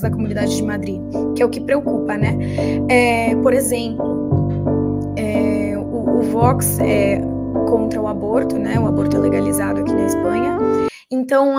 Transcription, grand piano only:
\new Staff \with { instrumentName = "Grand piano" } { \time 3/4 \key g \major \tempo 4 = 83 g,,8 <b d' a' d''>4 <b d' a' d''>4 <b d' a' d''>8 | g,,8 <b d' a' d''>4 <b d' a' d''>4 <b d' a' d''>8 | g,,8 <b d' a' d''>4 <b d' a' d''>4 <b d' a' d''>8 | g,,8 <c' e' a' d''>4 <c' e' a' d''>4 <c' e' a' d''>8 |
g,,8 <b d' g' a'>4 <b d' g' a'>4 <b d' g' a'>8 | }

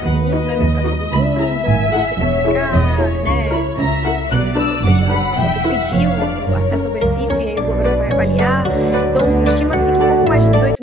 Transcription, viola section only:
\new Staff \with { instrumentName = "Viola section" } { \time 2/4 \key cis \dorian \tempo 4 = 112 r8 <dis' fis'>8 r8 <dis' fis'>8 | r8 <e' gis'>8 r8 <e' gis'>8 | r8 <e' gis'>8 r8 <e' gis'>8 | \key b \minor r8 <e' ais'>8 r8 <e' ais'>8 |
r8 <d' b'>8 r8 <d' b'>8 | r8 <e' b'>8 r8 <d' b'>8 | r8 <cis' ais'>8 r8 <cis' ais'>8 | r8 b'8 r8 b'8 |
r8 b'8 r8 b'8 | r8 a'8 r8 a'8 | }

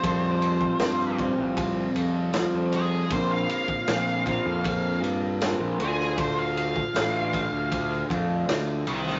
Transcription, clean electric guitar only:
\new Staff \with { instrumentName = "Clean electric guitar" } { \time 4/4 \key d \minor \tempo 4 = 78 <c f g c' f'>4. <c f g c' f'>4. <c f g c' f'>4 | <bes, d bes c' f'>4. <bes, d bes c' f'>4. <bes, d bes c' f'>8 <d a d' f'>8~ | <d a d' f'>4 <d a d' f'>4. <d a d' f'>4 r8 | }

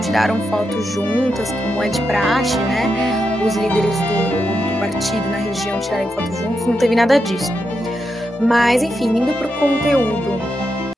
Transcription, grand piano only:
\new Staff \with { instrumentName = "Grand piano" } { \time 2/4 \key c \major \tempo 4 = 99 g,16 c'16 e'16 c''16 g,16 b16 d'16 b'16 | c,16 c'16 e'16 c''16 d,16 b16 f'16 b'16 | c,16 g16 e'16 g'16 g''16 e''16 g'16 e'16 | c,16 g16 g'16 bes'16 g,16 g16 e'16 g'16 |
c,16 g16 e'16 g'16 g''16 e''16 g'16 e'16 | \key f \major \tuplet 3/2 { f,8 a8 f'8 a'8 c''8 a'8 } | \tuplet 3/2 { bes,,8 bes8 f'8 bes'8 d''8 bes'8 } | \tuplet 3/2 { c,8 g8 e'8 g'8 c''8 g'8 } |
\tuplet 3/2 { d,8 bes8 f'8 c,8 g8 <e' g'>8 } | }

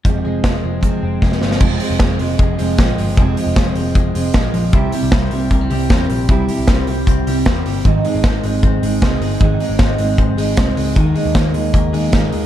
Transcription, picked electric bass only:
\new Staff \with { instrumentName = "Picked electric bass" } { \clef bass \time 4/4 \key f \minor \tempo 4 = 154 f,,8 f,,8 f,,8 f,,8. r16 f,,8 f,,8 g,,8 | f,,8 r16 f,,16 f,,8 f,,8 f,,8 f,,8 bes,,8 g,,8 | f,,8 r16 f,,16 f,,8 f,,8 f,,8 f,,8 bes,,8 bes,,8 | c,8 r16 c,16 c,8 c,8 c,8 c,8 e,8 bes,,8 |
c,8 r16 c,16 c,8 c,8 c,8 c,8 e,8 g,,8 | aes,,8 r16 aes,,16 r8 aes,,8 aes,,8 aes,,8 c,8 g,,8 | aes,,8 r16 aes,,16 aes,,8 aes,,8 aes,,8 aes,,8 c,8 des,8 | ees,8 r16 ees,16 ees,8 ees,8 ees,8 ees,8 aes,8 ees,8 | }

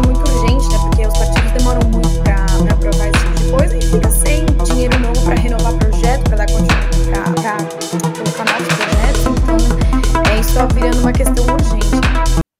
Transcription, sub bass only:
\new Staff \with { instrumentName = "Sub bass" } { \clef bass \time 4/4 \key c \major \tempo 4 = 135 r8 e,,16 e,,16 r8 e,,16 e,,16 r8 e,,16 e,,16 r8 e,,16 e,,16 | r8 e,,16 e,,16 r8 e,,16 e,,16 r8 e,,16 e,,16 r8 e,,16 e,,16 | r8 e,,16 e,,16 r8 e,,16 e,,16 r8 e,,16 e,,16 r8 e,,16 e,,16 | r8 e,,16 e,,16 r8 e,,16 e,,16 r8 e,,16 e,,16 r8 e,,16 e,,16 |
r1 | r8 e,,16 e,,16 r8 e,,16 e,,16 r8 e,,16 e,,16 r8 e,,16 e,,16 | r8 e,,16 e,,16 r8 e,,16 e,,16 r8 e,,16 e,,16 r8 e,,16 e,,16 | }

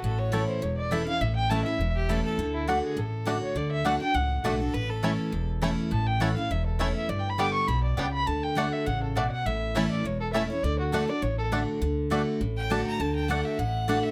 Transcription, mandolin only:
\new Staff \with { instrumentName = "Mandolin" } { \time 4/4 \key d \major \tempo 4 = 204 r4 <a e' cis'' a''>8 r4. <a e' cis'' a''>8 r8 | r4 <a e' cis'' a''>8 r4. <a e' cis'' a''>8 r8 | r4 <a fis' d'' fis''>8 r4. <a fis' d'' fis''>8 r8 | r4 <a fis' d'' fis''>8 r4. <a fis' d'' fis''>8 r8 |
r4 <a e' cis'' a''>8 r4. <a e' cis'' a''>8 r8 | r4 <a e' cis'' a''>8 r4. <a e' cis'' a''>8 r8 | r4 <b g' d'' g''>8 r4. <b g' d'' g''>8 r8 | r4 <a fis' d'' fis''>8 r4. <a fis' d'' fis''>8 r8 |
r4 <a e' cis'' a''>8 r4. <a e' cis'' a''>8 r8 | r4 <a fis' d'' fis''>8 r4. <a fis' d'' fis''>8 r8 | r4 <a fis' d'' fis''>8 r4. <a fis' d'' fis''>8 r8 | r4 <a fis' d'' fis''>8 r4. <a fis' d'' fis''>8 r8 | }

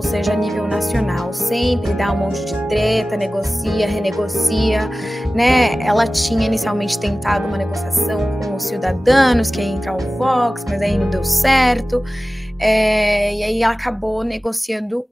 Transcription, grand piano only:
<<
  \new Staff \with { instrumentName = "Grand piano" } { \time 4/4 \key f \minor \tempo 4 = 133 r8 ees''8 c''8 ees''4. r4 | r8 f''8 des''8 aes''4. r4 | c''4 bes'4 aes'4 r4 | f''4 ees''4 des''4 r4 |
g''4 f''4 ees''4 r4 | r1 | r1 | r1 | }
  \new Staff \with { instrumentName = "Grand piano" } { \clef bass \time 4/4 \key f \minor r8 <g aes bes ees'>4. r2 | <f aes des'>4. <f aes des'>8 r2 | r4. <aes bes ees' g'>8 r2 | <f aes des'>2~ <f aes des'>8 <f aes des'>8 r4 |
r4. <aes bes ees' g'>4. r4 | <f aes des'>8 r4. <f aes des'>8 r4. | r1 | r1 | }
>>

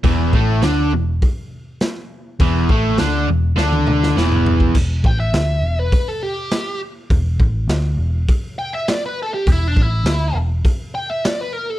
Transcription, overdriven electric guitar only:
\new Staff \with { instrumentName = "Overdriven electric guitar" } { \clef bass \time 4/4 \key e \minor \tempo 4 = 102 <e, e>8 <a, a>8 <d d'>8 e,8 r2 | <e, e>8 <a, a>8 <d d'>8 e,8 <d d'>4 <e, e>4 | r1 | r1 |
r1 | }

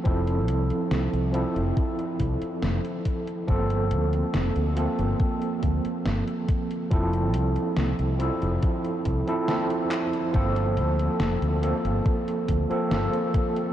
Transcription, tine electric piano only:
\new Staff \with { instrumentName = "Tine electric piano" } { \time 4/4 \key g \dorian \tempo 4 = 70 <f c' e' a'>4. <f c' e' a'>2~ <f c' e' a'>8 | <f bes c' a'>4. <f bes c' a'>2~ <f bes c' a'>8 | <f c' e' a'>4. <f c' e' a'>4~ <f c' e' a'>16 <f c' e' a'>16 <f c' e' a'>16 r8. | <f bes c' a'>4. <f bes c' a'>4~ <f bes c' a'>16 <f bes c' a'>16 <f bes c' a'>16 r8. | }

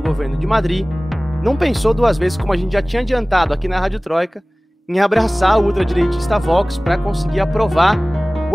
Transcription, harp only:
\new Staff \with { instrumentName = "Harp" } { \clef bass \time 4/4 \key bes \minor \tempo 4 = 141 ees4. bes8 ees8 des'8 ees8 ees'8 | r1 | r1 | des4. bes8 des8 c'8 des8 des'8 |
ees4. bes8 ees8 des'8 ees8 ees'8 | }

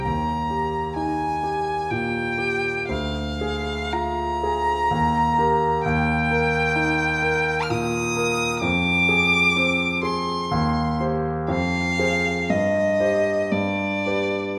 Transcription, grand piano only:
\new Staff \with { instrumentName = "Grand piano" } { \time 3/4 \key ees \major \tempo 4 = 63 ees,8 g'8 ees'8 g'8 bes,8 g'8 | d,8 aes'8 f'8 aes'8 ees,8 <g' bes'>8 | ees,8 bes'8 ees'8 bes'8 bes,8 bes'8 | f,8 aes'8 c'8 aes'8 ees,8 <g' c''>8 |
f,8 <aes' c''>8 g,8 <g' c''>8 g,8 <g' b'>8 | }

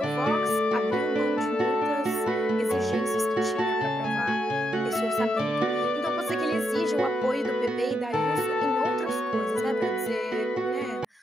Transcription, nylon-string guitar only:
\new Staff \with { instrumentName = "Nylon-string guitar" } { \time 6/8 \key d \major \tempo 4. = 44 d16 <a fis'>16 a16 <a fis'>16 <a fis'>16 d'16 a16 <a fis'>16 d'16 <a fis'>16 <a fis'>16 a16 | \key b \dorian fis,16 <a fis'>16 a16 <a fis'>16 <a fis'>16 cis16 a16 <a fis'>16 cis16 <a fis'>16 <a fis'>16 a16 | d16 <b fis'>16 b16 <b fis'>16 <b fis'>16 a16 b16 <b fis'>16 a16 <b fis'>16 <b fis'>16 b16 | dis16 <b fis'>16 b16 <b fis'>16 <b fis'>16 a16 b16 <b fis'>16 a16 <b fis'>16 <b fis'>16 b16 | }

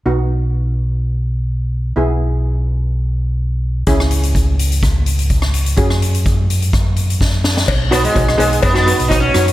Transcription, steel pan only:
\new Staff \with { instrumentName = "Steel pan" } { \time 4/4 \key b \major \tempo 4 = 126 <b dis' fis'>1 | <b e' gis'>1 | <cis' e' gis'>1 | <cis' fis' gis'>1 |
r8 <b dis' fis'>16 r16 <b dis' fis'>16 r16 <b dis' gis'>8 r16 <b dis' fis'>16 <b dis' fis'>16 r16 <b dis' fis'>16 r16 <b dis' fis'>8 | }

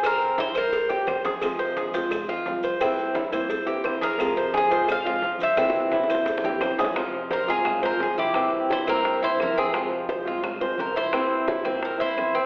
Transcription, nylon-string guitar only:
\new Staff \with { instrumentName = "Nylon-string guitar" } { \time 4/4 \key f \minor \tempo 4 = 173 r1 | <c f aes c' f'>4. <f aes c' f'>8 r8 <f aes c' f'>8 <f aes c' f'>4 | <c e bes c' e'>4. <e bes c' e'>8 r8 <e bes c' e'>8 <e bes c' e'>4 | <c f aes c' f'>4. <f aes c' f'>8 r8 <f aes c' f'>8 <f aes c' f'>4 |
<c e bes c' e'>4. <e bes c' e'>8 r8 <e bes c' e'>8 <e bes c' e'>4 | <c f aes c' f'>4. <f aes c' f'>8 r8 <f aes c' f'>8 <f aes c' f'>4 | <c e bes c' e'>4. <e bes c' e'>8 r8 <e bes c' e'>8 <e bes c' e'>4 | <c f aes c' f'>4. <f aes c' f'>8 r8 <f aes c' f'>8 <f aes c' f'>4 |
<c e bes c' e'>4. <e bes c' e'>8 r8 <e bes c' e'>8 <e bes c' e'>4 | }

